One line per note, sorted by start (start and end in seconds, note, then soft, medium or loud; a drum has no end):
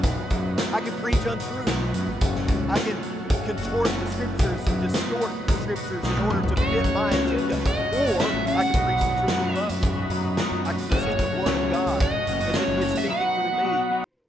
0.00 0.16 B1 medium
0.00 1.40 B2 medium
0.00 0.85 F#3 medium
0.00 1.40 F#4 medium
0.00 kick medium
0.00 closed hi-hat medium
0.04 2.20 D#4 medium
0.04 2.20 B4 medium
0.04 4.36 F#5 medium
0.30 0.56 F#2 medium
0.30 kick medium
0.30 closed hi-hat medium
0.58 1.11 D#4 medium
0.58 snare medium
0.58 closed hi-hat medium
0.85 3.03 F#3 medium
0.85 closed hi-hat medium
1.12 1.66 D#4 medium
1.12 kick loud
1.12 closed hi-hat medium
1.40 3.57 F#4 medium
1.40 closed hi-hat medium
1.67 1.92 B1 medium
1.67 2.22 D#4 medium
1.67 snare loud
1.67 closed hi-hat medium
1.94 2.06 F#2 medium
1.94 2.21 B3 medium
1.94 closed hi-hat medium
2.07 2.20 G#1 medium
2.21 2.46 F#1 medium
2.21 3.57 F#2 medium
2.21 4.37 C#4 medium
2.21 4.37 A4 medium
2.21 kick loud
2.21 closed hi-hat medium
2.35 snare soft
2.48 2.73 C#2 medium
2.48 kick medium
2.48 closed hi-hat soft
2.75 3.29 C#4 medium
2.75 snare loud
2.75 closed hi-hat medium
3.03 5.20 F#3 medium
3.03 closed hi-hat soft
3.30 3.84 C#4 medium
3.30 kick medium
3.30 closed hi-hat medium
3.57 4.35 F#1 medium
3.57 5.75 F#4 medium
3.57 closed hi-hat medium
3.85 4.39 C#4 medium
3.85 snare loud
3.85 closed hi-hat medium
4.12 4.39 A3 medium
4.12 closed hi-hat medium
4.39 4.51 B1 medium
4.39 5.75 B2 medium
4.39 6.55 D#4 medium
4.39 6.55 B4 medium
4.39 6.55 F#5 medium
4.39 kick medium
4.39 closed hi-hat medium
4.67 4.91 F#2 medium
4.67 kick medium
4.67 closed hi-hat medium
4.94 5.47 D#4 medium
4.94 snare loud
4.94 closed hi-hat medium
5.21 6.56 F#3 medium
5.21 closed hi-hat medium
5.48 6.02 D#4 medium
5.48 kick loud
5.48 closed hi-hat medium
5.75 6.57 F#4 medium
5.75 closed hi-hat medium
6.03 6.27 B1 medium
6.03 6.57 D#4 medium
6.03 snare medium
6.17 high tom medium
6.30 6.42 F#2 medium
6.30 6.57 B3 medium
6.30 mid tom medium
6.43 6.56 G#1 medium
6.43 floor tom medium
6.57 6.82 F#1 medium
6.57 7.10 F#2 medium
6.57 7.10 C#3 medium
6.57 6.99 F#3 medium
6.57 6.98 A3 medium
6.57 6.97 C#4 medium
6.57 14.04 F#4 medium
6.57 6.97 F#4 medium
6.57 8.73 C#5 medium
6.57 7.35 C#5 medium
6.57 8.73 A5 medium
6.57 kick medium
6.57 closed hi-hat soft
6.84 kick medium
6.84 closed hi-hat medium
6.97 7.11 F#3 soft
6.97 7.11 A3 medium
6.97 7.11 C#4 medium
6.97 7.13 F#4 medium
7.11 7.36 C#2 medium
7.11 7.65 F#2 medium
7.11 7.66 C#3 medium
7.11 7.37 F#3 medium
7.11 7.37 A3 medium
7.11 7.38 C#4 medium
7.11 7.40 F#4 medium
7.11 snare loud
7.11 closed hi-hat medium
7.35 7.52 F#3 medium
7.35 7.51 A3 medium
7.35 7.66 B4 medium
7.35 closed hi-hat soft
7.39 7.51 C#4 medium
7.39 7.52 F#4 medium
7.52 7.77 C#2 medium
7.52 muted clean electric guitar stroke soft
7.52 snare soft
7.52 closed hi-hat medium
7.65 8.20 D#5 medium
7.65 kick medium
7.65 closed hi-hat medium
7.78 7.91 F#3 soft
7.78 7.92 A3 medium
7.78 7.92 C#4 medium
7.78 7.93 F#4 medium
7.92 8.17 F#1 medium
7.92 8.07 F#3 medium
7.92 8.06 A3 medium
7.92 8.05 C#4 medium
7.92 8.05 F#4 medium
7.92 closed hi-hat medium
8.05 8.19 F#3 medium
8.05 8.19 A3 medium
8.05 8.19 C#4 medium
8.05 8.21 F#4 medium
8.05 closed hi-hat medium
8.19 8.72 F#2 medium
8.19 8.72 C#3 medium
8.19 8.46 F#3 medium
8.19 8.46 A3 medium
8.19 8.47 C#4 medium
8.19 8.48 F#4 medium
8.19 8.48 E5 medium
8.19 snare loud
8.19 closed hi-hat soft
8.34 8.58 A1 medium
8.46 8.61 F#3 medium
8.46 8.60 A3 medium
8.46 8.59 C#4 medium
8.46 8.60 F#4 medium
8.46 9.53 F#5 medium
8.46 closed hi-hat medium
8.60 muted clean electric guitar stroke soft
8.60 closed hi-hat medium
8.73 9.25 B1 medium
8.73 9.26 B2 medium
8.73 9.28 F#3 medium
8.73 9.15 B3 medium
8.73 9.15 D#4 medium
8.73 9.14 F#4 medium
8.73 10.89 D#5 medium
8.73 10.89 B5 medium
8.73 kick medium
8.73 closed hi-hat medium
9.01 kick medium
9.01 closed hi-hat medium
9.15 9.27 B3 soft
9.15 9.28 D#4 medium
9.15 9.29 F#4 medium
9.28 9.53 F#2 medium
9.28 9.83 B2 medium
9.28 9.55 F#3 medium
9.28 9.55 B3 medium
9.28 9.55 D#4 medium
9.28 9.57 F#4 medium
9.28 snare loud
9.28 closed hi-hat medium
9.53 9.69 F#3 medium
9.53 9.69 B3 medium
9.53 9.68 D#4 medium
9.53 9.69 F#4 medium
9.53 10.07 E5 medium
9.53 closed hi-hat medium
9.69 10.07 F#2 medium
9.69 muted clean electric guitar stroke soft
9.69 closed hi-hat medium
9.83 kick loud
9.83 closed hi-hat medium
9.96 10.09 B3 soft
9.96 10.10 D#4 medium
9.96 10.11 F#4 medium
10.09 10.35 F#2 medium
10.09 10.37 F#3 medium
10.09 10.24 B3 medium
10.09 10.23 D#4 medium
10.09 10.23 F#4 medium
10.09 closed hi-hat medium
10.23 10.37 B3 soft
10.23 10.37 D#4 medium
10.23 10.38 F#4 medium
10.37 10.90 B2 medium
10.37 10.63 F#3 medium
10.37 10.63 B3 medium
10.37 10.64 D#4 medium
10.37 10.65 F#4 medium
10.37 snare medium
10.37 closed hi-hat soft
10.51 10.76 F#2 medium
10.64 10.78 F#3 medium
10.64 10.77 B3 medium
10.64 10.77 D#4 medium
10.64 10.77 F#4 medium
10.64 closed hi-hat medium
10.78 muted clean electric guitar stroke soft
10.78 closed hi-hat medium
10.91 11.17 F#1 medium
10.91 11.44 F#2 medium
10.91 11.45 C#3 medium
10.91 11.33 F#3 medium
10.91 11.32 A3 medium
10.91 11.31 C#4 medium
10.91 11.31 F#4 medium
10.91 12.01 C#5 medium
10.91 13.07 C#5 medium
10.91 13.07 A5 medium
10.91 kick medium
10.91 closed hi-hat medium
11.19 kick medium
11.19 closed hi-hat medium
11.32 11.46 F#3 medium
11.32 11.45 A3 medium
11.32 11.46 C#4 medium
11.32 11.47 F#4 medium
11.45 11.71 C#2 medium
11.45 12.00 F#2 medium
11.45 12.00 C#3 medium
11.45 11.71 F#3 medium
11.45 11.72 A3 medium
11.45 11.72 C#4 medium
11.45 11.74 F#4 medium
11.45 snare loud
11.45 closed hi-hat soft
11.72 11.87 F#3 medium
11.72 11.86 A3 medium
11.72 11.85 C#4 medium
11.72 11.86 F#4 medium
11.72 closed hi-hat soft
11.86 12.11 C#2 medium
11.86 muted clean electric guitar stroke soft
11.86 closed hi-hat medium
12.00 12.57 D#5 medium
12.00 kick loud
12.00 closed hi-hat medium
12.13 12.26 F#3 medium
12.13 12.26 A3 medium
12.13 12.27 C#4 medium
12.13 12.28 F#4 medium
12.26 12.52 F#1 medium
12.26 12.42 F#3 medium
12.26 12.41 A3 medium
12.26 12.40 C#4 medium
12.26 12.40 F#4 medium
12.26 closed hi-hat medium
12.40 12.54 F#3 medium
12.40 12.54 A3 medium
12.40 12.55 C#4 medium
12.40 12.55 F#4 medium
12.40 closed hi-hat soft
12.54 13.07 F#2 medium
12.54 13.07 C#3 medium
12.54 12.81 F#3 medium
12.54 12.81 A3 medium
12.54 12.81 C#4 medium
12.54 12.83 F#4 loud
12.54 12.97 C#5 medium
12.54 snare loud
12.54 closed hi-hat medium
12.68 12.93 F#1 medium
12.81 12.95 F#3 medium
12.81 12.94 A3 medium
12.81 12.94 C#4 medium
12.81 12.94 F#4 medium
12.81 closed hi-hat medium
12.95 13.10 E5 medium
12.95 muted clean electric guitar stroke soft
12.95 closed hi-hat medium
13.08 13.62 B2 medium
13.08 13.62 F#3 medium
13.08 13.50 B3 medium
13.08 13.49 D#4 medium
13.08 13.48 F#4 medium
13.08 14.04 D#5 medium
13.08 14.04 F#5 medium
13.08 14.04 B5 medium
13.49 13.63 B3 soft
13.49 13.63 D#4 medium
13.49 13.64 F#4 medium
13.63 14.04 B2 medium
13.63 13.89 F#3 medium
13.63 13.89 B3 medium
13.63 13.90 D#4 medium
13.63 13.90 F#4 medium
13.90 14.04 F#3 medium
13.90 14.03 B3 medium
13.90 14.03 D#4 medium
13.90 14.03 F#4 medium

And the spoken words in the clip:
I can preach untruth. I can contort the scriptures and distort scriptures in order to fit my agenda, or I can preach the truth in love. I can present the Word of God as if He is speaking through me